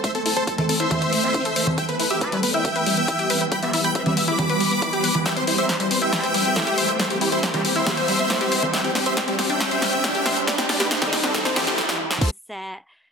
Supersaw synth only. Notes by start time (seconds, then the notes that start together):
0.04 C5 E5
0.15 A4
0.26 A4
0.36 A4 C5
0.47 A4
0.58 A4
0.69 A4
0.80 C5 E5
1.78 E5 G5
1.89 B4
2.00 B4
2.11 G4 E5
2.21 B4
2.32 B4
2.43 B4
2.54 E5 G5
3.52 G5 B5
3.62 E5
3.74 E5
3.84 G5 B5
3.95 E5
4.06 E5
4.17 E5
4.28 B5 D6
5.26 E5 G5
5.37 C5
5.47 C5
5.58 C5 E5
5.69 C5
5.80 C5
5.91 C5
6.02 E5 G5
7.00 C5 E5
7.11 G4
7.21 G4
7.32 E4 C5
7.43 G4
7.54 G4
7.65 G4
7.76 C5 E5
8.73 E5 G5
8.84 G4
8.95 G4
9.06 C5 E5
9.17 G4
9.28 G4
9.39 G4
9.50 E5 G5
10.48 B4 D5
10.58 G4
10.69 G4
10.80 G4 B4
10.91 G4
11.02 G4
11.13 G4
11.23 C4 A4
12.21 A4 C5